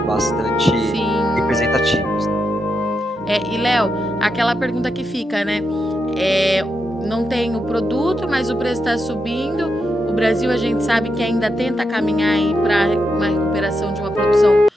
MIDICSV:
0, 0, Header, 1, 6, 480
1, 0, Start_track
1, 0, Key_signature, -3, "major"
1, 0, Tempo, 544465
1, 853, Time_signature, 4, 2, 24, 8
1, 2296, Tempo, 566572
1, 5176, Tempo, 543478
1, 12842, End_track
2, 0, Start_track
2, 0, Title_t, "Trumpet"
2, 0, Program_c, 0, 56
2, 139, Note_on_c, 0, 72, 86
2, 253, Note_off_c, 0, 72, 0
2, 264, Note_on_c, 0, 70, 72
2, 372, Note_off_c, 0, 70, 0
2, 378, Note_on_c, 0, 70, 94
2, 680, Note_off_c, 0, 70, 0
2, 855, Note_on_c, 0, 70, 89
2, 1301, Note_off_c, 0, 70, 0
2, 1329, Note_on_c, 0, 74, 100
2, 1805, Note_on_c, 0, 72, 73
2, 1818, Note_off_c, 0, 74, 0
2, 2280, Note_off_c, 0, 72, 0
2, 2286, Note_on_c, 0, 72, 76
2, 2756, Note_off_c, 0, 72, 0
2, 2776, Note_on_c, 0, 70, 68
2, 4198, Note_off_c, 0, 70, 0
2, 4710, Note_on_c, 0, 75, 44
2, 5660, Note_on_c, 0, 79, 42
2, 5673, Note_off_c, 0, 75, 0
2, 6608, Note_off_c, 0, 79, 0
2, 6614, Note_on_c, 0, 77, 45
2, 6722, Note_off_c, 0, 77, 0
2, 6856, Note_on_c, 0, 75, 43
2, 7576, Note_on_c, 0, 79, 44
2, 7589, Note_off_c, 0, 75, 0
2, 8063, Note_on_c, 0, 77, 52
2, 8077, Note_off_c, 0, 79, 0
2, 8301, Note_on_c, 0, 80, 56
2, 8315, Note_off_c, 0, 77, 0
2, 8535, Note_off_c, 0, 80, 0
2, 8541, Note_on_c, 0, 77, 56
2, 9953, Note_off_c, 0, 77, 0
2, 9985, Note_on_c, 0, 77, 55
2, 10291, Note_off_c, 0, 77, 0
2, 10464, Note_on_c, 0, 75, 57
2, 11384, Note_off_c, 0, 75, 0
2, 11414, Note_on_c, 0, 75, 64
2, 11658, Note_on_c, 0, 77, 70
2, 11671, Note_off_c, 0, 75, 0
2, 11898, Note_on_c, 0, 79, 69
2, 11912, Note_off_c, 0, 77, 0
2, 12374, Note_off_c, 0, 79, 0
2, 12379, Note_on_c, 0, 75, 72
2, 12546, Note_off_c, 0, 75, 0
2, 12842, End_track
3, 0, Start_track
3, 0, Title_t, "Flugelhorn"
3, 0, Program_c, 1, 56
3, 0, Note_on_c, 1, 68, 68
3, 365, Note_off_c, 1, 68, 0
3, 387, Note_on_c, 1, 68, 63
3, 862, Note_on_c, 1, 67, 65
3, 875, Note_off_c, 1, 68, 0
3, 1815, Note_on_c, 1, 63, 54
3, 1828, Note_off_c, 1, 67, 0
3, 2149, Note_off_c, 1, 63, 0
3, 2290, Note_on_c, 1, 63, 48
3, 2595, Note_off_c, 1, 63, 0
3, 2773, Note_on_c, 1, 63, 46
3, 3708, Note_off_c, 1, 63, 0
3, 3741, Note_on_c, 1, 65, 43
3, 4453, Note_off_c, 1, 65, 0
3, 4713, Note_on_c, 1, 70, 41
3, 4935, Note_on_c, 1, 68, 42
3, 4947, Note_off_c, 1, 70, 0
3, 5169, Note_on_c, 1, 67, 43
3, 5182, Note_off_c, 1, 68, 0
3, 6125, Note_off_c, 1, 67, 0
3, 6130, Note_on_c, 1, 70, 43
3, 6615, Note_on_c, 1, 72, 43
3, 6628, Note_off_c, 1, 70, 0
3, 7095, Note_on_c, 1, 68, 45
3, 7108, Note_off_c, 1, 72, 0
3, 7581, Note_on_c, 1, 70, 48
3, 7594, Note_off_c, 1, 68, 0
3, 7825, Note_on_c, 1, 72, 47
3, 7838, Note_off_c, 1, 70, 0
3, 8059, Note_off_c, 1, 72, 0
3, 8065, Note_on_c, 1, 72, 47
3, 8544, Note_on_c, 1, 74, 49
3, 8557, Note_off_c, 1, 72, 0
3, 9021, Note_on_c, 1, 72, 49
3, 9034, Note_off_c, 1, 74, 0
3, 9506, Note_on_c, 1, 70, 51
3, 9519, Note_off_c, 1, 72, 0
3, 10223, Note_off_c, 1, 70, 0
3, 10464, Note_on_c, 1, 70, 56
3, 10940, Note_on_c, 1, 67, 61
3, 10953, Note_off_c, 1, 70, 0
3, 11173, Note_off_c, 1, 67, 0
3, 11178, Note_on_c, 1, 72, 63
3, 11911, Note_on_c, 1, 70, 63
3, 11924, Note_off_c, 1, 72, 0
3, 12381, Note_off_c, 1, 70, 0
3, 12386, Note_on_c, 1, 72, 69
3, 12550, Note_off_c, 1, 72, 0
3, 12842, End_track
4, 0, Start_track
4, 0, Title_t, "French horn"
4, 0, Program_c, 2, 60
4, 0, Note_on_c, 2, 58, 56
4, 362, Note_off_c, 2, 58, 0
4, 370, Note_on_c, 2, 58, 61
4, 842, Note_off_c, 2, 58, 0
4, 854, Note_on_c, 2, 58, 64
4, 1794, Note_off_c, 2, 58, 0
4, 1817, Note_on_c, 2, 56, 52
4, 2289, Note_off_c, 2, 56, 0
4, 2295, Note_on_c, 2, 56, 49
4, 2597, Note_off_c, 2, 56, 0
4, 2775, Note_on_c, 2, 55, 45
4, 3738, Note_on_c, 2, 53, 42
4, 3751, Note_off_c, 2, 55, 0
4, 4458, Note_off_c, 2, 53, 0
4, 4463, Note_on_c, 2, 62, 53
4, 4688, Note_off_c, 2, 62, 0
4, 4705, Note_on_c, 2, 63, 68
4, 5401, Note_off_c, 2, 63, 0
4, 5418, Note_on_c, 2, 60, 54
4, 5656, Note_on_c, 2, 58, 47
4, 5670, Note_off_c, 2, 60, 0
4, 6126, Note_off_c, 2, 58, 0
4, 6132, Note_on_c, 2, 58, 55
4, 6604, Note_off_c, 2, 58, 0
4, 6611, Note_on_c, 2, 63, 67
4, 7084, Note_off_c, 2, 63, 0
4, 7099, Note_on_c, 2, 65, 67
4, 7568, Note_off_c, 2, 65, 0
4, 7573, Note_on_c, 2, 63, 59
4, 8051, Note_off_c, 2, 63, 0
4, 8304, Note_on_c, 2, 63, 67
4, 8538, Note_on_c, 2, 65, 81
4, 8552, Note_off_c, 2, 63, 0
4, 9254, Note_off_c, 2, 65, 0
4, 9259, Note_on_c, 2, 62, 73
4, 9489, Note_off_c, 2, 62, 0
4, 9495, Note_on_c, 2, 58, 70
4, 9970, Note_off_c, 2, 58, 0
4, 9986, Note_on_c, 2, 58, 73
4, 10464, Note_on_c, 2, 63, 92
4, 10477, Note_off_c, 2, 58, 0
4, 10939, Note_on_c, 2, 65, 90
4, 10952, Note_off_c, 2, 63, 0
4, 11416, Note_off_c, 2, 65, 0
4, 11421, Note_on_c, 2, 63, 81
4, 11891, Note_off_c, 2, 63, 0
4, 12379, Note_on_c, 2, 68, 112
4, 12842, Note_off_c, 2, 68, 0
4, 12842, End_track
5, 0, Start_track
5, 0, Title_t, "Trombone"
5, 0, Program_c, 3, 57
5, 0, Note_on_c, 3, 53, 61
5, 358, Note_off_c, 3, 53, 0
5, 364, Note_on_c, 3, 53, 62
5, 848, Note_on_c, 3, 51, 62
5, 862, Note_off_c, 3, 53, 0
5, 1804, Note_off_c, 3, 51, 0
5, 1809, Note_on_c, 3, 51, 55
5, 2284, Note_off_c, 3, 51, 0
5, 2302, Note_on_c, 3, 51, 49
5, 2600, Note_off_c, 3, 51, 0
5, 2775, Note_on_c, 3, 51, 49
5, 3738, Note_on_c, 3, 50, 44
5, 3750, Note_off_c, 3, 51, 0
5, 4465, Note_off_c, 3, 50, 0
5, 4704, Note_on_c, 3, 55, 41
5, 5169, Note_on_c, 3, 58, 43
5, 5182, Note_off_c, 3, 55, 0
5, 5405, Note_off_c, 3, 58, 0
5, 5410, Note_on_c, 3, 56, 45
5, 5649, Note_on_c, 3, 55, 44
5, 5663, Note_off_c, 3, 56, 0
5, 5893, Note_on_c, 3, 53, 43
5, 5907, Note_off_c, 3, 55, 0
5, 6136, Note_on_c, 3, 55, 44
5, 6149, Note_off_c, 3, 53, 0
5, 6365, Note_off_c, 3, 55, 0
5, 6370, Note_on_c, 3, 55, 44
5, 6610, Note_on_c, 3, 56, 44
5, 6623, Note_off_c, 3, 55, 0
5, 7085, Note_off_c, 3, 56, 0
5, 7090, Note_on_c, 3, 56, 44
5, 7575, Note_on_c, 3, 55, 45
5, 7589, Note_off_c, 3, 56, 0
5, 8065, Note_on_c, 3, 56, 46
5, 8078, Note_off_c, 3, 55, 0
5, 8541, Note_on_c, 3, 58, 54
5, 8555, Note_off_c, 3, 56, 0
5, 8773, Note_off_c, 3, 58, 0
5, 8778, Note_on_c, 3, 58, 53
5, 9012, Note_off_c, 3, 58, 0
5, 9017, Note_on_c, 3, 56, 49
5, 9500, Note_on_c, 3, 55, 56
5, 9514, Note_off_c, 3, 56, 0
5, 9736, Note_on_c, 3, 53, 56
5, 9749, Note_off_c, 3, 55, 0
5, 9980, Note_off_c, 3, 53, 0
5, 9985, Note_on_c, 3, 53, 51
5, 10291, Note_off_c, 3, 53, 0
5, 10463, Note_on_c, 3, 55, 61
5, 10685, Note_off_c, 3, 55, 0
5, 10700, Note_on_c, 3, 58, 64
5, 10934, Note_off_c, 3, 58, 0
5, 10943, Note_on_c, 3, 56, 61
5, 11423, Note_on_c, 3, 55, 60
5, 11436, Note_off_c, 3, 56, 0
5, 11896, Note_off_c, 3, 55, 0
5, 11901, Note_on_c, 3, 55, 63
5, 12370, Note_off_c, 3, 55, 0
5, 12381, Note_on_c, 3, 56, 70
5, 12547, Note_off_c, 3, 56, 0
5, 12842, End_track
6, 0, Start_track
6, 0, Title_t, "Tuba"
6, 0, Program_c, 4, 58
6, 0, Note_on_c, 4, 38, 63
6, 816, Note_off_c, 4, 38, 0
6, 850, Note_on_c, 4, 39, 67
6, 1810, Note_on_c, 4, 32, 57
6, 1823, Note_off_c, 4, 39, 0
6, 2527, Note_off_c, 4, 32, 0
6, 2770, Note_on_c, 4, 34, 50
6, 4433, Note_off_c, 4, 34, 0
6, 4704, Note_on_c, 4, 39, 46
6, 8506, Note_off_c, 4, 39, 0
6, 8542, Note_on_c, 4, 38, 53
6, 10186, Note_off_c, 4, 38, 0
6, 10467, Note_on_c, 4, 39, 64
6, 12345, Note_off_c, 4, 39, 0
6, 12377, Note_on_c, 4, 36, 76
6, 12776, Note_off_c, 4, 36, 0
6, 12842, End_track
0, 0, End_of_file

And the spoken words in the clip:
bastante Sim. representativos. Né? É, e Léo, aquela pergunta que fica, né? É, não tem o produto, mas o preço está subindo. O Brasil, a gente sabe que ainda tenta caminhar aí para uma recuperação de uma produção